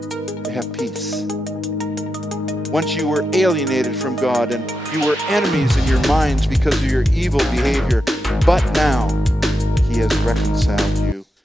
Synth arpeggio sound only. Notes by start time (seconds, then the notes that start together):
0.11 A#4
0.28 G#4
0.45 D#5
0.79 A#4
0.96 A#4
1.13 D#5
1.29 G#4
1.46 D#5
1.80 A#4
1.97 A#4
2.14 D#5
2.31 G#4
2.48 D#5
2.82 A#4
2.99 A#4
3.16 D#5
3.33 G#4
3.50 D#5
3.67 A#4
3.84 D#5
4.01 G#4
4.18 D#5
4.35 A#4
4.52 D#5
4.69 A#4
4.86 D#5
5.02 A#4
5.19 A#4
5.36 A#4
5.53 A#4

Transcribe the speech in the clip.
They have peace. Once you were alienated from God and you were enemies in your minds because of your evil behavior. But now he has reconciled you